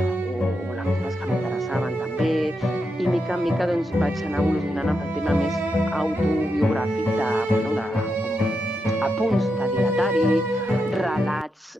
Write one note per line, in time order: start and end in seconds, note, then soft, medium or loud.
0.00 0.37 F#4 medium
0.38 0.48 F#2 medium
0.38 0.49 F#3 medium
0.38 0.86 C#4 medium
0.38 0.49 C#5 medium
0.85 0.93 F#2 medium
0.85 0.94 F#3 medium
0.85 1.30 A4 medium
0.85 0.93 C#5 medium
1.29 1.37 B2 medium
1.29 1.39 F#3 medium
1.29 1.74 F#4 medium
1.29 1.39 D5 medium
1.73 1.82 B2 medium
1.73 1.82 F#3 soft
1.73 2.19 A4 medium
1.73 1.82 D5 medium
2.17 2.27 B2 medium
2.17 2.26 F#3 medium
2.17 2.61 G4 medium
2.17 2.26 D5 medium
2.62 2.70 B2 medium
2.62 2.70 F#3 medium
2.62 2.85 F#4 medium
2.62 2.71 D5 medium
2.83 3.06 D4 medium
3.05 3.14 B2 medium
3.05 3.13 F#3 medium
3.05 3.72 E4 medium
3.05 3.13 D5 medium
3.49 3.57 B2 medium
3.49 3.57 F#3 medium
3.49 3.58 D5 medium
3.71 3.91 D4 medium
3.92 4.01 E2 medium
3.92 4.01 G3 medium
3.92 4.38 G4 medium
3.92 4.01 B4 medium
4.37 4.46 E2 medium
4.37 4.45 G3 medium
4.37 4.61 F#4 medium
4.37 4.45 B4 medium
4.60 4.83 D4 medium
4.81 4.91 E2 medium
4.81 4.90 G3 medium
4.81 6.18 E4 loud
4.81 4.91 B4 medium
5.27 5.36 E2 medium
5.27 5.35 G3 medium
5.27 5.35 B4 medium
5.73 5.81 E2 medium
5.73 5.81 G3 medium
5.73 5.81 B4 medium
6.17 6.25 E2 medium
6.17 6.26 G3 medium
6.17 6.42 F#4 medium
6.17 6.26 B4 medium
6.40 6.64 G4 medium
6.61 6.70 A2 medium
6.61 6.69 A3 medium
6.61 7.94 A4 loud
6.61 6.70 C#5 medium
7.06 7.14 A2 medium
7.06 7.14 A3 medium
7.06 7.14 C#5 medium
7.50 7.58 A2 medium
7.50 7.58 A3 medium
7.50 7.59 C#5 medium
7.94 8.03 A2 medium
7.94 8.02 A3 medium
7.94 8.41 C#5 loud
7.94 8.03 C#5 medium
8.39 8.48 A2 medium
8.39 8.47 A3 medium
8.39 8.47 C#5 medium
8.39 8.86 D5 loud
8.84 8.93 A2 medium
8.84 8.92 A3 medium
8.84 9.31 C#5 medium
8.84 8.95 C#5 medium
9.30 9.39 B2 medium
9.30 9.38 G3 medium
9.30 10.70 B4 loud
9.30 9.40 D5 medium
9.76 9.84 B2 medium
9.76 9.84 G3 medium
9.76 9.85 D5 medium
10.22 10.30 B2 medium
10.22 10.30 G3 medium
10.22 10.32 D5 medium
10.68 10.77 B2 medium
10.68 10.76 G3 medium
10.68 10.94 A4 medium
10.68 10.79 D5 medium
10.92 11.17 F#4 medium
11.15 11.24 B2 medium
11.15 11.23 G3 medium
11.15 11.41 G4 medium
11.15 11.26 D5 medium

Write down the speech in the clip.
o, o lectures que m'interessaven també i mica en mica doncs, vaig anar evolucionant amb el tema més autobiogràfic de, bueno, de, com apunts de dietari, relats,